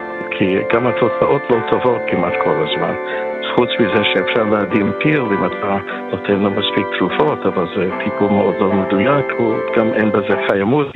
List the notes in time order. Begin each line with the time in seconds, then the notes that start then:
Already playing: D2 A2 D3 F3 A3 C4 D4 F4 A4 C5
0.10 D4 F4 C5
0.70 D3 F3 A3 D4 F4 C5
1.09 A3 D4 F4 C5
1.30 D4 F4 C5
1.50 D2 D3 F#3 A3 C4 F#4 A4
1.91 A2
2.10 C4 F#4 A4
2.30 D3 A3 C4 F#4 A4
2.70 F#3 A3 C4 F#4 A4
3.10 A3 C4 F#4 A4
3.30 C4 F#4 A4
3.90 D3 F#3 A3 C4 F#4 A4
4.30 A3 C4 F#4 A4
4.50 C4 F#4 A4
4.70 G2 F3 G3 B3 D4 F4 G4 B4
5.10 D3
5.30 D4 F4 B4
5.50 F3 G3 D4 F4 B4
5.89 G3 B3 D4 F4 B4
6.09 D4 F4 B4
6.29 G3 D4 F4 B4
6.50 D4 F4 B4
7.09 G3 B3 D4 F4 B4
7.49 G3 D4 F4 B4
7.70 D4 F4 B4
7.89 C3 E3 G3 A3 C4 E4 A4 C5
8.31 G3
8.49 G3 C4 E4 A4
8.69 C3 E3 G3 C4 E4 A4
9.09 G3 C4 E4 G4 A4
9.29 G3 C4 E4 A4
9.49 G3 C4 E4 A4
9.69 G3 C4 E4 A4
10.29 C3 E3 G3 C4 E4 G4 A4